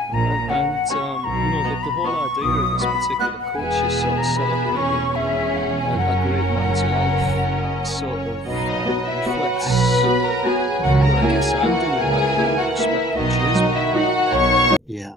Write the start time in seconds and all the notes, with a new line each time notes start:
Already playing: G#5
0.11 A#1 A#2 A#5
0.50 C#4 F#4 C#5 F#5
0.90 C#4 F#4 C#5 C#6
1.26 B1 B2 A#5
1.64 B3 F#4 D#5
1.83 B5
2.04 B3 F#4 D#5 C#6
2.42 B1 B2 D#6
2.80 B3 F#4 D#5 B5
3.19 B3 F#4 D#5 F#6
3.39 F#5
3.56 E1 E2 B3 G#4 E5 G#5
4.17 A#5
4.36 B3 G#4 E5 B5
4.74 E1 E2 C#4 G#4 C#5 C#6
5.12 C#4 G#4 C#5 E5
5.55 F#5
5.77 G#5
5.95 F#1 F#2 C#4 A#4 C#5 F#5
6.37 A#4
7.00 B4
7.21 C#5
7.62 D#5
8.05 C#5
8.46 B1 B2 F#3 D#4 B4 D#5
8.85 B3 F#4
9.06 E4 E5
9.25 B3 F#4 F#5
9.64 B1 B2 B4 B5
10.02 B3 F#4
10.23 A#4 A#5
10.43 B3 F#4 G#4 G#5
10.83 C#2 C#3 F#4 A#4 F#5
11.02 A#4 A#5
11.21 A#3 E4 G#4 G#5
11.62 E3 A#3 E4 F#4 F#5
11.99 C#2 C#3 G#4 G#5
12.38 A#3 E4
12.57 F#4 F#5
12.77 A#3 E4 E5
13.16 B1 B2 D#3 D#4 F#4 D#5
13.54 F#3 D#4
13.74 E4 E5
13.94 F#3 D#4 F#4 F#5
14.31 B1 B2 C#5 C#6
14.69 F#3 D#4